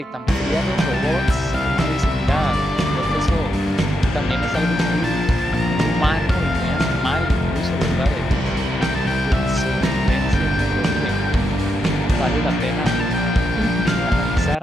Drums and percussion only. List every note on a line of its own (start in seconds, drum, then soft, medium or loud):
0.28 kick loud
0.28 crash loud
0.53 open hi-hat medium
0.78 snare loud
0.78 open hi-hat medium
1.03 open hi-hat medium
1.28 kick loud
1.28 open hi-hat loud
1.53 open hi-hat medium
1.78 snare loud
1.78 open hi-hat loud
2.03 kick medium
2.03 open hi-hat medium
2.28 kick loud
2.28 open hi-hat medium
2.42 snare soft
2.53 open hi-hat medium
2.78 snare loud
2.78 open hi-hat medium
3.03 open hi-hat medium
3.28 kick loud
3.28 open hi-hat medium
3.53 open hi-hat medium
3.78 snare loud
3.78 open hi-hat medium
4.03 kick loud
4.03 crash loud
4.42 snare soft
4.54 open hi-hat medium
4.79 snare loud
4.79 open hi-hat medium
5.04 open hi-hat medium
5.29 kick loud
5.29 open hi-hat loud
5.54 open hi-hat medium
5.79 snare loud
5.79 open hi-hat medium
6.04 kick medium
6.04 open hi-hat medium
6.29 kick loud
6.29 open hi-hat medium
6.55 open hi-hat medium
6.80 snare loud
6.80 open hi-hat medium
7.05 open hi-hat medium
7.30 kick loud
7.30 open hi-hat medium
7.56 open hi-hat medium
7.81 snare loud
7.81 open hi-hat medium
8.06 kick medium
8.06 open hi-hat medium
8.31 kick loud
8.31 crash loud
8.45 snare soft
8.57 open hi-hat medium
8.82 snare loud
8.82 open hi-hat medium
9.07 open hi-hat medium
9.32 kick loud
9.32 open hi-hat medium
9.57 open hi-hat medium
9.83 snare loud
9.83 open hi-hat medium
10.08 kick medium
10.08 open hi-hat medium
10.33 kick loud
10.33 open hi-hat medium
10.59 open hi-hat medium
10.84 snare loud
10.84 open hi-hat medium
11.09 open hi-hat medium
11.34 kick loud
11.34 open hi-hat medium
11.59 open hi-hat medium
11.84 snare loud
11.84 open hi-hat medium
12.09 kick loud
12.09 crash loud
12.49 snare soft
12.60 open hi-hat medium
12.86 snare loud
12.86 open hi-hat medium
13.11 open hi-hat medium
13.36 kick loud
13.36 open hi-hat medium
13.61 open hi-hat medium
13.87 snare loud
13.87 open hi-hat medium
14.12 kick medium
14.12 open hi-hat medium
14.37 kick loud
14.37 open hi-hat medium
14.51 snare soft